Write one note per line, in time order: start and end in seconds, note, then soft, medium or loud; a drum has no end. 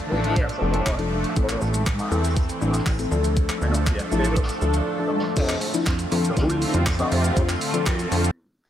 0.00 1.34 F3 medium
0.00 3.08 A3 medium
0.00 1.34 D4 medium
0.00 3.08 A4 medium
0.11 0.50 A1 medium
0.11 0.35 F3 medium
0.11 0.35 D4 medium
0.11 0.36 A4 loud
0.24 closed hi-hat medium
0.36 kick loud
0.36 closed hi-hat medium
0.49 closed hi-hat medium
0.61 0.81 F1 loud
0.61 0.79 F3 medium
0.61 0.80 D4 medium
0.61 0.80 A4 loud
0.74 closed hi-hat medium
0.86 1.25 F1 loud
0.86 kick loud
0.86 clap loud
0.86 closed hi-hat medium
0.99 1.17 F3 medium
0.99 1.17 D4 medium
0.99 1.17 A4 loud
0.99 closed hi-hat soft
1.24 closed hi-hat medium
1.36 1.56 A1 loud
1.36 1.72 E3 medium
1.36 3.10 E3 medium
1.36 1.72 C4 medium
1.36 3.10 C4 medium
1.36 1.72 A4 medium
1.36 kick loud
1.36 closed hi-hat medium
1.36 shaker medium
1.49 clap medium
1.49 closed hi-hat medium
1.49 shaker medium
1.61 2.00 A1 loud
1.61 shaker soft
1.74 closed hi-hat medium
1.74 shaker medium
1.86 kick loud
1.86 clap loud
1.86 closed hi-hat medium
1.86 shaker medium
1.99 closed hi-hat medium
1.99 shaker medium
2.11 2.50 E2 medium
2.11 2.35 E3 medium
2.11 2.35 C4 medium
2.11 2.35 A4 loud
2.11 shaker medium
2.24 closed hi-hat medium
2.24 shaker medium
2.37 kick loud
2.37 closed hi-hat medium
2.37 shaker medium
2.49 closed hi-hat medium
2.49 shaker medium
2.61 2.81 A1 loud
2.61 2.79 E3 medium
2.61 2.79 C4 medium
2.61 2.80 D4 loud
2.61 shaker soft
2.74 closed hi-hat medium
2.74 shaker medium
2.86 3.06 A1 loud
2.86 kick loud
2.86 clap loud
2.86 closed hi-hat medium
2.86 shaker medium
2.99 3.11 E3 medium
2.99 3.12 C4 medium
2.99 3.11 A4 loud
2.99 closed hi-hat soft
2.99 shaker soft
3.11 3.50 D2 loud
3.11 3.91 F3 medium
3.11 5.34 F3 medium
3.11 5.35 A3 medium
3.11 3.92 D4 medium
3.11 5.34 D4 medium
3.11 5.34 A4 medium
3.11 3.92 A4 loud
3.11 shaker medium
3.24 closed hi-hat medium
3.24 shaker medium
3.37 kick loud
3.37 closed hi-hat medium
3.37 shaker medium
3.49 clap medium
3.49 closed hi-hat medium
3.49 shaker medium
3.62 4.00 D2 loud
3.62 shaker soft
3.74 closed hi-hat medium
3.74 shaker medium
3.87 kick loud
3.87 clap loud
3.87 closed hi-hat medium
3.87 shaker medium
3.99 closed hi-hat medium
3.99 shaker medium
4.11 4.50 A1 medium
4.11 4.35 F3 medium
4.11 4.35 D4 medium
4.11 4.36 E4 loud
4.11 shaker medium
4.25 closed hi-hat medium
4.25 shaker medium
4.36 kick loud
4.36 closed hi-hat medium
4.36 shaker medium
4.49 closed hi-hat medium
4.49 shaker medium
4.62 4.81 D2 loud
4.62 4.79 F3 medium
4.62 4.80 D4 medium
4.62 4.80 A4 medium
4.62 shaker soft
4.74 closed hi-hat medium
4.74 shaker medium
4.99 5.17 F3 medium
4.99 5.17 D4 medium
4.99 5.17 A4 loud
5.36 5.56 F2 loud
5.36 8.31 D3 medium
5.36 5.54 F3 medium
5.36 8.31 A3 medium
5.36 5.54 C4 medium
5.36 8.31 C4 medium
5.36 5.55 D4 medium
5.36 8.31 F4 medium
5.36 5.55 A4 loud
5.36 kick loud
5.36 closed hi-hat medium
5.36 crash medium
5.36 shaker medium
5.49 clap medium
5.49 closed hi-hat medium
5.49 shaker medium
5.61 open hi-hat medium
5.61 shaker soft
5.74 5.92 F3 medium
5.74 5.92 C4 medium
5.74 5.92 D4 medium
5.74 5.92 E4 loud
5.74 closed hi-hat medium
5.74 shaker medium
5.86 6.06 F2 medium
5.86 kick loud
5.86 clap medium
5.86 clap loud
5.86 closed hi-hat medium
5.86 shaker medium
5.99 closed hi-hat medium
5.99 shaker medium
6.11 6.31 F2 loud
6.11 6.23 F3 medium
6.11 6.23 C4 medium
6.11 6.23 D4 medium
6.11 6.24 A4 loud
6.11 open hi-hat medium
6.11 shaker medium
6.25 closed hi-hat medium
6.25 shaker medium
6.36 6.66 D2 loud
6.36 6.66 F3 medium
6.36 6.66 C4 medium
6.36 6.66 D4 medium
6.36 6.67 E4 medium
6.36 kick loud
6.36 closed hi-hat medium
6.36 shaker medium
6.50 closed hi-hat medium
6.50 shaker medium
6.62 open hi-hat medium
6.62 shaker soft
6.74 7.03 F2 medium
6.74 closed hi-hat medium
6.74 shaker medium
6.86 kick loud
6.86 clap loud
6.86 clap medium
6.86 closed hi-hat medium
6.86 shaker medium
6.99 7.17 F3 medium
6.99 7.17 C4 medium
6.99 7.17 D4 medium
6.99 7.17 A4 loud
6.99 closed hi-hat soft
6.99 shaker soft
7.12 7.31 F2 medium
7.12 open hi-hat medium
7.12 shaker medium
7.24 closed hi-hat medium
7.24 shaker medium
7.36 7.56 F2 loud
7.36 7.54 F3 medium
7.36 7.54 C4 medium
7.36 7.54 D4 medium
7.36 7.55 F4 medium
7.36 kick loud
7.36 closed hi-hat medium
7.36 shaker medium
7.49 clap medium
7.49 closed hi-hat medium
7.49 shaker medium
7.61 open hi-hat medium
7.61 shaker medium
7.74 7.92 F3 medium
7.74 7.92 C4 medium
7.74 7.92 D4 medium
7.74 7.92 A4 loud
7.74 closed hi-hat medium
7.74 shaker medium
7.86 8.06 F2 medium
7.86 kick loud
7.86 clap medium
7.86 clap loud
7.86 closed hi-hat medium
7.86 shaker medium
7.99 closed hi-hat medium
7.99 shaker medium
8.11 8.31 F2 loud
8.11 8.23 F3 medium
8.11 8.23 C4 medium
8.11 8.23 D4 medium
8.11 8.24 A4 loud
8.11 open hi-hat medium
8.11 shaker medium
8.24 closed hi-hat medium
8.24 shaker medium